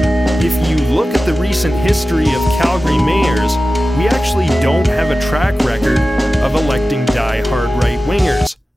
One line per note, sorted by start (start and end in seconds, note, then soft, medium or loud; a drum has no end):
0.00 0.95 B1 loud
0.00 2.79 F#3 medium
0.00 2.79 B3 medium
0.00 4.87 B3 medium
0.00 2.80 D#4 medium
0.00 0.25 G#4 medium
0.00 4.84 G#4 medium
0.00 0.40 D#5 medium
0.00 0.53 D#5 loud
0.00 0.22 G#5 loud
0.00 kick loud
0.00 ride medium
0.25 0.40 G#4 medium
0.25 snare medium
0.40 0.76 D#5 medium
0.40 kick loud
0.40 ride medium
0.63 snare soft
0.76 1.12 G#4 medium
0.76 ride medium
1.13 1.86 B1 loud
1.13 1.49 D#5 medium
1.13 snare loud
1.13 ride medium
1.36 ride soft
1.50 1.70 F#4 loud
1.50 ride medium
1.71 1.86 G#5 medium
1.87 2.22 B1 loud
1.87 2.23 G#4 medium
1.87 kick loud
1.87 ride medium
2.24 4.32 B1 medium
2.24 2.44 G#4 medium
2.24 2.78 A#5 medium
2.24 kick medium
2.24 open hi-hat medium
2.45 2.97 D#5 medium
2.45 kick medium
2.63 snare loud
2.63 ride medium
2.83 3.70 F#3 medium
2.83 3.70 B3 medium
2.83 3.71 D#4 loud
2.83 3.32 B5 loud
2.83 snare soft
2.98 3.18 G#5 medium
2.98 kick loud
2.98 ride medium
3.20 3.36 G#4 medium
3.20 snare medium
3.37 3.72 D#5 medium
3.37 3.89 A#5 medium
3.37 ride medium
3.74 4.09 G#4 medium
3.74 ride medium
3.96 4.44 G#5 medium
4.10 4.46 D#5 medium
4.10 snare loud
4.10 ride medium
4.32 4.46 D#2 loud
4.47 4.81 D#2 loud
4.47 5.75 G#3 medium
4.47 5.75 B3 medium
4.47 4.67 F#4 loud
4.47 5.76 G#4 loud
4.47 4.82 E5 medium
4.47 snare medium
4.47 ride medium
4.69 4.83 G#5 medium
4.85 6.87 G#1 loud
4.85 8.47 G#3 medium
4.85 5.21 G#4 medium
4.85 8.47 G#4 medium
4.85 5.37 D#5 loud
4.85 kick loud
4.85 ride loud
5.22 5.41 G#4 medium
5.22 ride medium
5.43 5.94 D#5 medium
5.43 kick medium
5.59 snare loud
5.59 ride medium
5.80 8.47 G#3 medium
5.80 8.47 B3 medium
5.80 8.47 D#4 medium
5.80 6.47 C#5 loud
5.80 snare soft
5.95 6.15 G#5 medium
5.95 kick medium
5.95 ride medium
6.17 6.32 G#4 medium
6.17 snare medium
6.33 6.69 D#5 medium
6.33 kick loud
6.33 ride medium
6.55 snare soft
6.69 7.05 G#4 medium
6.69 ride medium
7.07 7.79 G#1 medium
7.07 7.43 D#5 medium
7.07 snare loud
7.07 ride medium
7.29 ride soft
7.44 7.63 F#4 loud
7.44 ride medium
7.65 7.80 G#5 medium
7.81 8.15 G#1 loud
7.81 8.17 G#4 medium
7.81 kick loud
7.81 ride medium
8.18 8.47 G#1 medium
8.18 8.37 G#4 medium
8.18 8.47 F#5 loud
8.18 kick loud
8.18 open hi-hat medium
8.40 8.47 D#5 medium
8.40 kick loud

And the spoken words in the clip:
If you look at the recent history of Calgary mayors, we actually don't have a track record of electing die-hard right wingers,